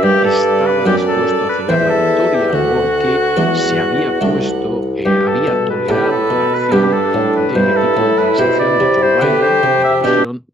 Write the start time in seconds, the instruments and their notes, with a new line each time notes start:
0.03 bassoon G2, harpsichord G2, oboe G4, violin D5
0.25 oboe A4
0.67 oboe B4
0.86 harpsichord F#2 B3 D4, bassoon F#2, oboe G4
1.07 oboe A4
1.49 oboe B4
1.68 bassoon E2, harpsichord E2 C4 E4, oboe C5, violin E5
1.90 oboe A4
2.34 oboe G4
2.52 bassoon D2, harpsichord D2, oboe F#4, violin F#5
3.37 bassoon E2, harpsichord E2 A3 D4 A4
4.21 bassoon C2, harpsichord C2 A3 D4 A4
5.05 bassoon G2, harpsichord G2, oboe G4
5.27 oboe A4
5.47 harpsichord B2, bassoon B2
5.70 oboe B4
5.88 harpsichord A2 B3 D4 G4, bassoon A2, oboe G4, violin B4
6.11 oboe A4
6.30 harpsichord B2, bassoon B2
6.54 oboe B4
6.72 harpsichord G2 B3 D4 G4, bassoon G2, violin D4, oboe G4
6.93 oboe A4
7.14 bassoon A2, harpsichord A2
7.36 oboe B4
7.55 harpsichord G2, bassoon G2, violin E4, oboe C5
7.76 oboe A4
7.97 harpsichord A2, bassoon A2
8.18 oboe B4
8.38 harpsichord B2 C4 E4 G4, bassoon B2, oboe C5
8.59 oboe D5
8.80 harpsichord C3, bassoon C3
9.03 oboe C5
9.21 harpsichord D3 C4 E4 G4, bassoon D3, violin G4, oboe B4
9.42 oboe C5
9.63 bassoon C3, harpsichord C3
9.84 oboe E5
10.04 bassoon B2, harpsichord B2 D4 G4, violin D4, oboe G4